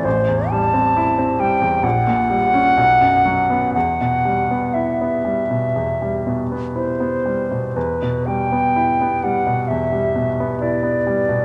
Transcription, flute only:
\new Staff \with { instrumentName = "Flute" } { \time 4/4 \key e \minor \tempo 4 = 63 c''8 a''4 g''8 fis''2 | fis''4 e''2 c''4 | b'8 g''4 fis''8 e''4 d''4 | }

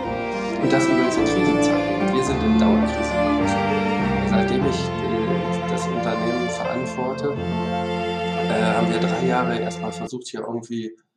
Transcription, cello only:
\new Staff \with { instrumentName = "Cello" } { \time 4/4 \key f \major \tempo 4 = 93 bes4 e'4 d'4. g8 | a4 d'4 bes4. g8 | f2.~ f8 r8 | f1 | }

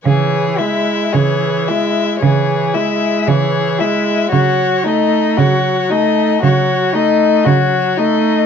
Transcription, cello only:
\new Staff \with { instrumentName = "Cello" } { \clef bass \time 4/4 \key cis \minor \tempo 4 = 57 cis4 cis4 cis4 cis4 | cis4 cis4 cis4 cis4 | }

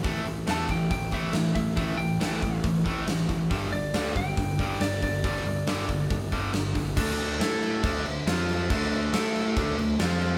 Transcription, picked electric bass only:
\new Staff \with { instrumentName = "Picked electric bass" } { \clef bass \time 4/4 \key d \minor \tempo 4 = 139 a,,8 a,,8 e,8 a,,8 a,,8 a,,8 a,,8 a,,8 | a,,8 a,,8 a,,8 a,,8 a,,8 a,,8 a,,8 a,,8 | g,,8 g,,8 d,8 g,,8 g,,8 g,,8 g,,8 g,,8 | g,,8 g,,8 g,,8 g,,8 g,,8 g,,8 g,,8 g,,8 |
d,4 a,4 d,8 d,8 f,4 | d,4 a,4 d,8 d,8 f,4 | }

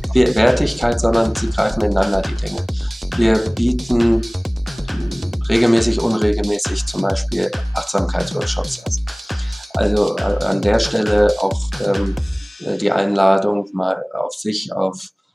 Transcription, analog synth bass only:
\new Staff \with { instrumentName = "Analog synth bass" } { \clef bass \time 4/4 \key fis \phrygian \tempo 4 = 136 r16 d,16 r16 d,16 r16 d,16 r16 d,,16 r16 d,16 r16 d,16 r16 d,16 r16 d,,16 | r16 fis,,16 r16 fis,,16 r16 fis,,16 r16 fis,16 r16 fis,,16 r16 fis,,16 r16 fis,,16 r16 fis,16 | r16 fis,,16 r16 fis,,16 r16 fis,,16 r16 fis,16 r16 fis,,16 r16 fis,,16 r16 fis,,16 r16 fis,16 | r1 |
r1 | r1 | r2. r8 d,8 | r1 | }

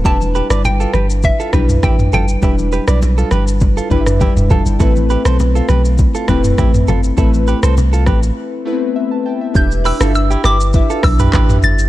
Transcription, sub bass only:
\new Staff \with { instrumentName = "Sub bass" } { \clef bass \time 4/4 \key e \phrygian \tempo 4 = 101 e,,8. g,,8. g,,8. r16 b,,8 a,,8 g,,8 | e,,8. b,,8. g,,4 g,,8. e,,8 g,,16 | a,,8. b,,8. b,,8. r16 e,,8 a,,8 g,,8 | a,,8. c,8. a,,8 r2 |
e,,8. g,,8. g,,8. r16 b,,8 a,,8 g,,8 | }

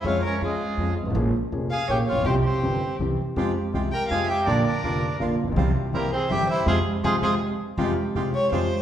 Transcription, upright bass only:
\new Staff \with { instrumentName = "Upright bass" } { \clef bass \time 3/4 \key f \minor \tempo 4 = 163 f,16. r8 r32 f,16. r8 r32 f,16. r16 g,,32 aes,,32 a,,32 | bes,,16. r8 r32 f,,16. r8 r32 bes,,16. r16 a,,32 bes,,32 b,,32 | c,16. r8 r32 g,,16. r8 r32 c,16. r8 r32 | f,16. r8 r32 c,16. r8 r32 f,16. r8 r32 |
bes,,16. r8 r32 f,,16. r8 r32 bes,,16. r16 a,,32 bes,,32 b,,32 | c,16. r8 r32 c,16. r8 r32 g,,16. r8 r32 | f,16. r8 r32 f,16. r32 f,16. r4 r32 | f,16. r8 r32 c,16. r8 r32 f,16. r8 r32 | }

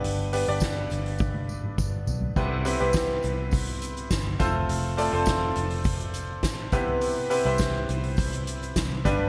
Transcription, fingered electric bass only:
\new Staff \with { instrumentName = "Fingered electric bass" } { \clef bass \time 4/4 \key c \major \tempo 4 = 103 g,,8. g,,8. g,,4. g,,8 b,,8 | c,8. c,8. c,4. g,,8 f,,8 | f,,8. f,,8. f,,4. a,,8 c,8~ | c,8. c,8. c,4. c,8 g,,8 | }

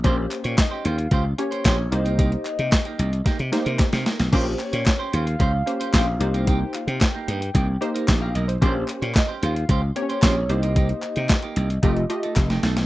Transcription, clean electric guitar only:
\new Staff \with { instrumentName = "Clean electric guitar" } { \time 4/4 \key bes \dorian \tempo 4 = 112 <des' g' c''>16 r8 <des' g' des''>16 r16 <des' g' c''>16 <des' g' c''>16 r16 <des' g' c''>16 r8 <des' g' c''>16 <des' g' c''>16 r8 <bes ees' g'>16 | <bes ees' g'>16 r8 <bes ees' g'>16 r16 <bes ees' g'>16 <bes ees' g'>16 r16 <bes ees' g'>16 r8 <bes ees' bes'>16 r16 <bes ees' g'>16 <bes ees' bes'>16 r16 | <des' g' c''>16 r8 <des' g' des''>16 r16 <des' g' c''>16 <des' g' c''>16 r16 <des' g' c''>16 r8 <des' g' c''>16 <des' g' c''>16 r8 <bes ees' g'>16 | <bes ees' g'>16 r8 <bes ees' g'>16 r16 <bes ees' g'>16 <bes ees' g'>16 r16 <bes ees' g'>16 r8 <bes ees' bes'>16 r16 <bes ees' g'>16 <bes ees' bes'>16 r16 |
<des' g' c''>16 r8 <des' g' des''>16 r16 <des' g' c''>16 <des' g' c''>16 r16 <des' g' c''>16 r8 <des' g' c''>16 <des' g' c''>16 r8 <bes ees' g'>16 | <bes ees' g'>16 r8 <bes ees' g'>16 r16 <bes ees' g'>16 <bes ees' g'>16 r16 <a ees' g'>16 r8 <a ees' a'>16 r16 <a ees' g'>16 <a ees' a'>16 r16 | }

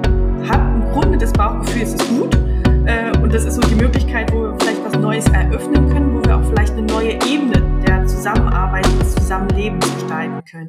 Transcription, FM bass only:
\new Staff \with { instrumentName = "FM bass" } { \clef bass \time 4/4 \key b \minor \tempo 4 = 92 fis,,8 r16 g,,8. fis,,4. r8 ais,,8 | b,,8 r16 cis,8. b,,4. r4 | b,,8 r16 cis,8. b,,4. r8 e,,8 | fis,,8 r16 g,,8. fis,,4. r4 | }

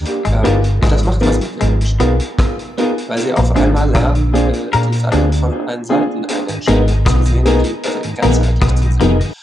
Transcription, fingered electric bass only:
\new Staff \with { instrumentName = "Fingered electric bass" } { \clef bass \time 4/4 \key aes \lydian \tempo 4 = 77 r16 aes,,16 g,,8 aes,,8. r16 aes,,8 ces,16 r4 r16 | r16 bes,,16 aes,,8 bes,,8. r16 bes,8 d,8 r4 | r8 aes,,8 ces,8. r8. bes,,8 ces,8 f,,16 r16 | }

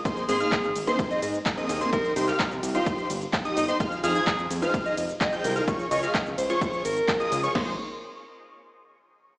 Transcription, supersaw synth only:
\new Staff \with { instrumentName = "Supersaw synth" } { \time 4/4 \key aes \major \tempo 4 = 128 <bes c' ees' aes' c''>8 <bes c' ees' aes' c''>16 <bes c' ees' aes' f''>8 r8 <bes c' ees' aes' c''>8. r8. <bes c' ees' aes' ees''>8 <bes c' ees' aes' c''>16 | <ees' g' c''>8 <ees' g' c''>16 <ees' g' f''>8 r8 <ees' g' c''>8. r8. <ees' g' ees''>8 <ees' g' c''>16 | <ees' f' aes' c'' f''>8 <ees' f' aes' c'' f''>16 <ees' f' aes' c'' aes''>8 r8 <ees' f' aes' c'' f''>8. r8. <ees' f' aes' c'' g''>8 <ees' f' aes' c'' f''>16 | <f' aes' des''>8 <f' aes' des''>16 <f' aes' f''>8 r8 <f' aes' des''>8. r8. <f' aes' ees''>8 <f' aes' des''>16 |
<bes c' ees' aes' c''>8 r2. r8 | }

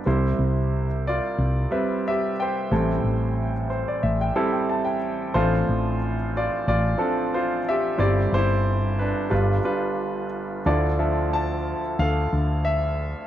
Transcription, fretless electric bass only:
\new Staff \with { instrumentName = "Fretless electric bass" } { \clef bass \time 4/4 \key d \dorian \tempo 4 = 90 c,8 c,4. c,8 r4. | a,,8 a,,4. a,,8 r4. | a,,8 a,,4. a,,8 r4. | g,,8 g,,4. g,,8 r4. |
d,2 d,8 d,4. | }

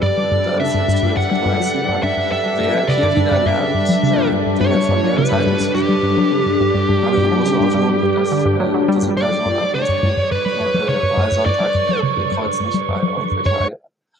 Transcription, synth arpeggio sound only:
\new Staff \with { instrumentName = "Synth arpeggio sound" } { \clef bass \time 4/4 \key g \lydian \tempo 4 = 105 g,16 g16 g,16 fis16 cis16 g,16 g,16 g,16 g,16 g16 g,16 fis16 cis16 g,16 g,16 g,16 | g,16 g16 g,16 fis16 cis16 g,16 g,16 g,16 g,16 g16 g,16 fis16 cis16 g,16 g,16 g,16 | g,16 g16 g,16 fis16 cis16 g,16 g,16 g,16 g,16 g16 g,16 fis16 cis16 g,16 g,16 g,16 | g,16 g16 g,16 fis16 cis16 g,16 g,16 g,16 g,16 g16 d16 g,16 fis16 fis16 g16 g,16 |
g,16 g16 g,16 fis16 cis16 g,16 g,16 g,16 g,16 g16 g,16 fis16 cis16 g,16 g,16 g,16 | g,16 g16 g,16 fis16 cis16 g,16 g,16 g,16 g,16 g16 g,16 fis16 cis16 g,16 g,16 g,16 | }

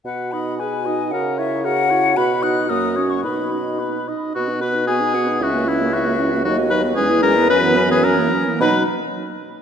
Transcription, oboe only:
\new Staff \with { instrumentName = "Oboe" } { \time 2/4 \key b \major \tempo 4 = 113 b'8 dis''8 b'8 dis''8 | ais'8 cis''8 ais'8 cis''8 | b'8 dis''8 ais'8 cis''8 | b'8 dis''8 b'8 dis''8 |
fis'8 b'8 gis'4 | fis'8 e'8 fis'4 | fis'8 b'8 gis'8 ais'8 | b'8. gis'16 ais'4 |
b'8 r4. | }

